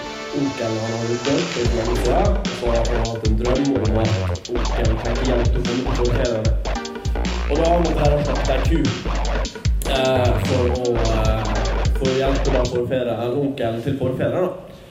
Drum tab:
CC |------------------------------------------------|x-----------------------------------------------|------------------------------------------------|------------------------------------------------|
HH |------------------------------------------------|x-----x--x--x-----x-----x--------x--x-----o-----|x-----x--x--x-----x-----x--------x--x-----o-----|x-----x--x--x-----x-----x--------x--x-----o-----|
SD |------------------------------------o---o---o---|---------------r-----r--o--------------r-----r--|---------------r-----r--o-----------------------|---------------r-----r--o--------------r-----r--|
BD |------------------------------------------------|o-----------------o-----------------------------|o-----------------o-----------------------------|o-----------------o-----------------------------|

CC |------------------------------------------------|------------------------------------------------|------------------------------------------------|------------------------------------------------|
HH |x-----x--x--x-----x-----x--------x--x-----o-----|x-----x--x--x-----x-----x--------x--x-----o-----|x-----x--x--x-----x-----x--------x--x-----o-----|x-----x--x--x-----x-----x--------x--x-----o-----|
SD |---------------r-----r--o-----------------------|---------------r-----r--o--------------r-----r--|---------------r-----r--o-----------------------|---------------r-----r--o--------------r-----r--|
BD |o-----------------o-----------------------------|o-----------------o-----------------------------|o-----------------o-----------------------------|o-----------------o-----------------------------|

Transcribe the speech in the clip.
onkelen han hadde dødd for ikke så lenge siden. Og så at han hatt en drøm om at onkelen trengte hjelp til å komme til forfedrene. Og da måtte de slakte ei ku eh, for, å, eh, for å hjelpe da onkelen til forfedrene.